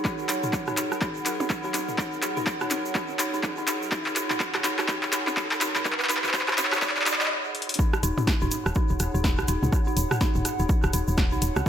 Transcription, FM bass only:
0.29 D#1
0.68 D#1
0.92 D#1
1.16 D#1
1.26 D#1
1.40 D#1
1.64 D#2
1.89 D#1
2.22 D#1
2.85 D#1
3.09 D#1
3.19 D#1
3.34 D#1
3.58 D#2
3.82 D#1
4.16 D#1
5.13 D#1
5.51 D#2
8.03 D#1
8.42 D#1
8.66 D#1
8.90 D#1
9.00 D#1
9.14 D#1
9.38 C#2
9.48 D#1
9.63 C#2
9.97 D#1
10.35 D#1
10.60 D#1
10.84 D#1
10.93 D#1
11.08 D#1
11.32 C#2
11.42 D#1
11.56 C#2

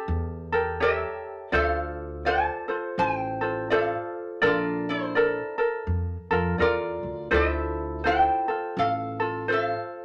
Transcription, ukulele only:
Already playing: G4 A4
0.52 G4 A4 A#4
0.80 G4 A4 A#4 C#5
1.52 F4 A4 C5 D5
2.25 F4 A4 C5 D5
2.68 F4 A4 C5
3.41 F4 A4 C5
3.70 F4 A4 C5 D5
4.42 A4 A#4 D5
5.15 A4 A#4 D5
5.58 A4 A#4
6.31 F4 A4 A#4
6.58 F4 A4 A#4 D5
7.31 E4 F4 A4 C5
8.04 E4 F4 A4 C5
8.48 F4 A4
9.20 F4 A4
9.48 F4 A4 C5

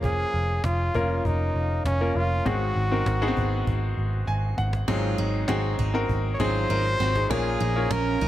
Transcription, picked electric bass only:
Already playing: F1
0.34 F1
0.64 F1
0.94 F1
1.25 F1
1.54 F1
1.85 F1
2.15 F1
2.46 G#1
2.76 G#1
3.06 G#1
3.37 G#1
3.67 G#1
3.97 G#1
4.28 G#1
4.58 G#1
4.88 G#1
5.19 G#1
5.49 G#1
5.79 G#1
6.09 G#1
6.40 G#1
6.70 G#1
7.00 G#1
7.31 A#1
7.61 A#1
7.91 A#1
8.21 A#1

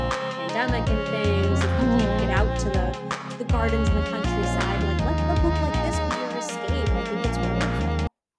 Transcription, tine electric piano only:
Already playing: C#3 F3 G#3 C5
0.86 C#3 F3 G#3 C5
1.42 C#3 F3 G#3 C4
3.86 F3 F#3 G#3 C#4
4.43 F3 F#3 G#3 C#4
6.86 F3 F#3 G#3 C#4
7.42 F3 F#3 G#3 C#4

